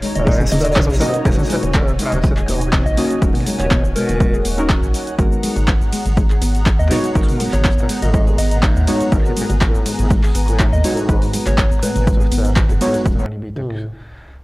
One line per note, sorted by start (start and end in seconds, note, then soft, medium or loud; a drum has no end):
0.00 0.07 G#3 medium
0.00 0.97 A#3 medium
0.00 0.98 C#4 medium
0.00 0.98 D#4 medium
0.00 7.09 D#4 medium
0.00 0.98 F#4 medium
0.00 5.15 F#4 medium
0.00 0.98 A#4 medium
0.00 0.13 C#5 loud
0.00 5.15 C#5 medium
0.00 6.58 C#5 loud
0.00 5.15 D#5 medium
0.00 13.26 F#5 medium
0.00 1.21 A#5 medium
0.00 open hi-hat loud
0.00 cabasa medium
0.15 0.49 D#1 loud
0.15 0.23 D#5 medium
0.15 closed hi-hat medium
0.15 high conga medium
0.15 low conga medium
0.15 cabasa soft
0.27 0.39 G#3 loud
0.27 0.35 D#5 medium
0.27 kick loud
0.27 closed hi-hat medium
0.27 cabasa soft
0.40 0.47 G#4 loud
0.40 cabasa soft
0.52 0.86 D#1 loud
0.52 0.64 A#3 medium
0.52 0.60 D#5 medium
0.52 open hi-hat loud
0.52 cabasa medium
0.65 0.72 D#5 medium
0.65 closed hi-hat medium
0.65 cabasa soft
0.76 0.84 D#4 medium
0.76 kick loud
0.76 clap loud
0.76 closed hi-hat medium
0.76 cabasa soft
0.89 0.99 A#1 medium
0.89 cabasa soft
1.00 1.22 A#3 loud
1.00 1.22 C#4 medium
1.00 1.22 D#4 medium
1.00 1.23 F#4 medium
1.00 1.23 D#5 loud
1.00 open hi-hat loud
1.00 high conga medium
1.00 cabasa medium
1.14 closed hi-hat medium
1.14 cabasa soft
1.24 1.36 D#1 loud
1.24 1.38 G#3 loud
1.24 2.94 A#3 medium
1.24 2.94 C#4 medium
1.24 2.95 D#4 medium
1.24 2.95 F#4 medium
1.24 2.95 A#4 medium
1.24 5.15 G#5 medium
1.24 kick loud
1.24 closed hi-hat soft
1.24 cabasa soft
1.39 cabasa soft
1.50 1.62 G#3 medium
1.50 open hi-hat loud
1.50 high conga medium
1.50 cabasa medium
1.63 1.83 D#1 loud
1.63 closed hi-hat medium
1.63 high bongo medium
1.63 low conga medium
1.63 cabasa soft
1.74 1.83 A#3 medium
1.74 kick loud
1.74 clap loud
1.74 closed hi-hat medium
1.74 cabasa soft
1.88 1.97 D#1 medium
1.88 cabasa soft
1.99 2.04 G#3 medium
1.99 open hi-hat loud
1.99 cabasa medium
2.12 2.45 D#1 medium
2.12 closed hi-hat medium
2.12 high conga medium
2.12 low conga medium
2.12 cabasa soft
2.23 2.36 G#3 loud
2.23 kick loud
2.23 closed hi-hat medium
2.23 low conga medium
2.23 cabasa soft
2.37 2.44 G#4 loud
2.37 clap soft
2.37 cabasa soft
2.48 2.83 D#1 loud
2.48 2.61 A#3 medium
2.48 open hi-hat loud
2.48 high bongo soft
2.48 cabasa medium
2.61 closed hi-hat medium
2.61 cabasa soft
2.73 2.81 D#4 medium
2.73 kick loud
2.73 clap loud
2.73 closed hi-hat medium
2.73 cabasa soft
2.86 2.96 A#1 medium
2.86 3.06 D#5 medium
2.86 cabasa soft
2.97 3.19 A#3 loud
2.97 3.19 C#4 medium
2.97 3.19 D#4 medium
2.97 3.19 F#4 medium
2.97 3.19 D#5 loud
2.97 open hi-hat loud
2.97 high bongo soft
2.97 high conga medium
2.97 cabasa medium
3.10 closed hi-hat medium
3.10 cabasa soft
3.21 3.33 D#1 loud
3.21 3.34 G#3 loud
3.21 4.55 A#3 medium
3.21 4.55 C#4 medium
3.21 4.55 D#4 medium
3.21 4.56 F#4 medium
3.21 4.56 A#4 medium
3.21 kick loud
3.21 closed hi-hat soft
3.21 cabasa soft
3.35 open hi-hat medium
3.35 cabasa soft
3.46 3.59 G#3 medium
3.46 open hi-hat loud
3.46 high conga medium
3.46 cabasa medium
3.59 3.80 D#1 loud
3.59 3.95 C#5 loud
3.59 clap soft
3.59 closed hi-hat medium
3.59 high bongo medium
3.59 low conga medium
3.59 cabasa soft
3.71 3.79 A#3 medium
3.71 kick loud
3.71 clap loud
3.71 closed hi-hat medium
3.71 cabasa soft
3.84 3.94 D#1 medium
3.84 cabasa soft
3.96 4.01 G#3 medium
3.96 4.45 A#4 loud
3.96 open hi-hat loud
3.96 cabasa medium
4.09 4.42 D#1 medium
4.09 closed hi-hat medium
4.09 high conga medium
4.09 low conga medium
4.09 cabasa soft
4.20 4.33 G#3 loud
4.20 kick loud
4.20 closed hi-hat medium
4.20 cabasa soft
4.33 4.41 G#4 medium
4.33 cabasa soft
4.45 4.79 D#1 loud
4.45 4.57 A#3 medium
4.45 open hi-hat loud
4.45 cabasa medium
4.57 5.16 A#3 medium
4.57 5.16 C#4 medium
4.57 5.16 D#4 medium
4.57 5.16 F#4 medium
4.57 5.16 A#4 medium
4.57 closed hi-hat medium
4.57 cabasa soft
4.69 4.78 D#4 medium
4.69 kick loud
4.69 clap loud
4.69 closed hi-hat medium
4.69 cabasa soft
4.83 4.92 A#1 medium
4.83 cabasa soft
4.93 open hi-hat loud
4.93 high conga medium
4.93 cabasa medium
5.07 closed hi-hat medium
5.07 cabasa soft
5.18 5.30 G#1 loud
5.18 6.88 G#3 medium
5.18 5.31 G#3 loud
5.18 6.88 B3 medium
5.18 13.02 B3 medium
5.18 13.06 B3 medium
5.18 6.88 D#4 medium
5.18 6.88 F#4 medium
5.18 13.02 G#4 medium
5.18 6.88 A#4 medium
5.18 9.08 F#5 medium
5.18 13.02 A#5 medium
5.18 kick loud
5.18 closed hi-hat medium
5.18 cabasa soft
5.32 cabasa soft
5.43 5.56 G#3 medium
5.43 13.26 A#5 loud
5.43 open hi-hat loud
5.43 ride medium
5.43 high conga medium
5.43 cabasa medium
5.56 5.77 G#1 loud
5.56 closed hi-hat medium
5.56 high bongo medium
5.56 low conga medium
5.56 cabasa soft
5.68 5.76 B3 medium
5.68 kick loud
5.68 clap loud
5.68 closed hi-hat medium
5.68 cabasa soft
5.81 5.91 G#1 medium
5.81 cabasa soft
5.92 5.97 G#3 medium
5.92 open hi-hat loud
5.92 ride medium
5.92 cabasa medium
6.06 6.39 G#1 medium
6.06 closed hi-hat medium
6.06 high conga medium
6.06 low conga medium
6.06 cabasa soft
6.17 6.29 G#3 loud
6.17 kick loud
6.17 closed hi-hat medium
6.17 low conga medium
6.17 cabasa soft
6.30 6.37 G#4 loud
6.30 clap soft
6.30 cabasa soft
6.41 6.76 G#1 loud
6.41 6.54 B3 medium
6.41 open hi-hat loud
6.41 ride medium
6.41 high bongo soft
6.41 cabasa medium
6.55 closed hi-hat medium
6.55 cabasa soft
6.66 6.75 D#4 medium
6.66 kick loud
6.66 clap loud
6.66 closed hi-hat medium
6.66 cabasa soft
6.79 6.89 D#2 loud
6.79 6.99 D#5 loud
6.79 cabasa soft
6.90 7.12 G#3 loud
6.90 7.13 B3 medium
6.90 7.13 D#4 loud
6.90 7.13 F#4 medium
6.90 7.13 C#5 loud
6.90 open hi-hat loud
6.90 ride medium
6.90 high bongo soft
6.90 high conga medium
6.90 cabasa medium
7.04 closed hi-hat medium
7.04 cabasa soft
7.15 7.26 G#1 medium
7.15 8.84 G#3 medium
7.15 7.28 G#3 loud
7.15 8.85 B3 medium
7.15 8.85 D#4 medium
7.15 8.85 F#4 medium
7.15 8.85 A#4 medium
7.15 kick loud
7.15 closed hi-hat medium
7.15 cabasa soft
7.29 open hi-hat medium
7.29 cabasa soft
7.40 7.52 G#3 medium
7.40 open hi-hat loud
7.40 ride medium
7.40 high conga medium
7.40 cabasa medium
7.53 7.74 G#1 loud
7.53 8.00 C#5 loud
7.53 clap soft
7.53 closed hi-hat medium
7.53 high bongo medium
7.53 low conga loud
7.53 cabasa soft
7.65 7.73 B3 medium
7.65 kick loud
7.65 clap loud
7.65 closed hi-hat medium
7.65 cabasa medium
7.78 7.87 G#1 medium
7.78 cabasa soft
7.89 7.94 G#3 medium
7.89 open hi-hat loud
7.89 ride medium
7.89 cabasa medium
8.02 8.36 G#1 loud
8.02 8.10 D#5 medium
8.02 closed hi-hat medium
8.02 high conga medium
8.02 low conga medium
8.02 cabasa soft
8.14 8.26 G#3 loud
8.14 8.22 D#5 medium
8.14 kick loud
8.14 closed hi-hat medium
8.14 cabasa soft
8.27 8.34 G#4 loud
8.27 cabasa soft
8.38 8.73 G#1 loud
8.38 8.51 B3 medium
8.38 8.47 D#5 loud
8.38 open hi-hat loud
8.38 ride medium
8.38 cabasa medium
8.51 8.59 D#5 medium
8.51 closed hi-hat medium
8.51 cabasa soft
8.63 8.71 D#4 medium
8.63 kick loud
8.63 clap loud
8.63 closed hi-hat medium
8.63 cabasa soft
8.76 8.86 D#2 loud
8.76 cabasa soft
8.87 9.09 G#3 loud
8.87 9.09 B3 loud
8.87 9.09 D#4 medium
8.87 9.09 F#4 loud
8.87 9.10 C#5 loud
8.87 open hi-hat loud
8.87 ride medium
8.87 high conga medium
8.87 cabasa medium
9.01 closed hi-hat medium
9.01 cabasa soft
9.11 9.23 G#1 loud
9.11 10.81 G#3 medium
9.11 9.25 G#3 loud
9.11 10.81 B3 medium
9.11 10.81 D#4 medium
9.11 10.82 F#4 medium
9.11 10.82 A#4 medium
9.11 13.02 G#5 medium
9.11 kick loud
9.11 closed hi-hat medium
9.11 cabasa soft
9.26 cabasa soft
9.37 9.49 G#3 medium
9.37 open hi-hat loud
9.37 ride medium
9.37 high conga medium
9.37 cabasa medium
9.49 9.70 G#1 loud
9.49 closed hi-hat medium
9.49 high bongo medium
9.49 low conga medium
9.49 cabasa soft
9.61 9.70 B3 medium
9.61 kick loud
9.61 clap loud
9.61 closed hi-hat medium
9.61 cabasa soft
9.74 9.84 G#1 medium
9.74 cabasa soft
9.86 9.91 G#3 medium
9.86 open hi-hat loud
9.86 ride medium
9.86 cabasa medium
9.99 10.32 G#1 medium
9.99 closed hi-hat medium
9.99 high conga medium
9.99 low conga medium
9.99 cabasa soft
10.10 10.23 G#3 loud
10.10 kick loud
10.10 closed hi-hat medium
10.10 low conga medium
10.10 cabasa soft
10.23 10.31 G#4 loud
10.23 clap soft
10.23 cabasa soft
10.35 10.70 G#1 loud
10.35 10.47 B3 medium
10.35 open hi-hat loud
10.35 ride medium
10.35 high bongo soft
10.35 cabasa medium
10.48 closed hi-hat medium
10.48 cabasa soft
10.60 10.68 D#4 medium
10.60 kick loud
10.60 clap loud
10.60 closed hi-hat medium
10.60 cabasa soft
10.73 10.82 D#2 medium
10.73 10.93 D#5 loud
10.73 cabasa soft
10.84 11.06 G#3 loud
10.84 11.06 B3 medium
10.84 11.06 D#4 medium
10.84 11.06 F#4 medium
10.84 11.06 C#5 loud
10.84 open hi-hat loud
10.84 ride medium
10.84 high bongo soft
10.84 high conga medium
10.84 cabasa medium
10.97 closed hi-hat medium
10.97 cabasa soft
11.08 11.20 G#1 loud
11.08 12.78 G#3 medium
11.08 11.21 G#3 loud
11.08 12.78 B3 medium
11.08 12.78 D#4 medium
11.08 12.78 F#4 medium
11.08 12.79 B4 medium
11.08 kick loud
11.08 closed hi-hat medium
11.08 cabasa soft
11.22 open hi-hat medium
11.22 cabasa soft
11.33 11.46 G#3 medium
11.33 open hi-hat loud
11.33 ride medium
11.33 high conga medium
11.33 cabasa medium
11.46 11.67 G#1 loud
11.46 11.82 C#5 loud
11.46 clap soft
11.46 closed hi-hat medium
11.46 high bongo medium
11.46 low conga medium
11.46 cabasa soft
11.58 11.66 B3 medium
11.58 kick loud
11.58 clap loud
11.58 closed hi-hat medium
11.58 cabasa soft
11.71 11.81 G#1 medium
11.71 cabasa soft
11.83 11.88 G#3 medium
11.83 12.32 B4 loud
11.83 open hi-hat loud
11.83 ride medium
11.83 cabasa medium
11.95 12.29 G#1 medium
11.95 closed hi-hat medium
11.95 high conga medium
11.95 low conga medium
11.95 cabasa soft
12.07 12.20 G#3 loud
12.07 kick loud
12.07 closed hi-hat medium
12.07 cabasa soft
12.20 12.28 G#4 loud
12.20 cabasa soft
12.32 12.66 G#1 medium
12.32 12.44 B3 medium
12.32 open hi-hat loud
12.32 ride medium
12.32 cabasa medium
12.45 closed hi-hat medium
12.45 cabasa soft
12.56 12.65 D#4 medium
12.56 kick loud
12.56 clap loud
12.56 closed hi-hat medium
12.56 cabasa soft
12.69 12.79 F#1 medium
12.69 high bongo medium
12.69 cabasa soft
12.80 13.03 G#3 loud
12.80 13.03 B3 medium
12.80 13.03 D#4 loud
12.80 13.03 F#4 medium
12.80 13.03 C#5 loud
12.80 open hi-hat loud
12.80 ride medium
12.80 high conga medium
12.80 cabasa medium
12.94 closed hi-hat medium
12.94 cabasa soft
13.05 13.17 D#1 medium
13.05 13.18 G#3 loud
13.05 13.26 D#4 medium
13.05 kick loud
13.05 closed hi-hat soft
13.05 cabasa soft
13.19 cabasa soft